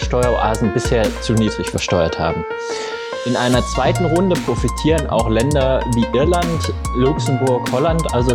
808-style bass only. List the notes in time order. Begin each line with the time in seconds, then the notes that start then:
0.02 A#1
0.23 A#1
0.85 A#1
3.54 A#1
3.85 A#2
4.57 A#1
4.78 A1
4.89 C#2
5.09 F3
5.19 A#1
5.40 A#2
5.51 C#2
5.61 A#1
5.92 C2
6.23 C#2
6.43 A1
6.54 F2
6.75 C#2
6.85 A#1
7.16 A#2
7.88 A#1
8.09 F2
8.20 A#1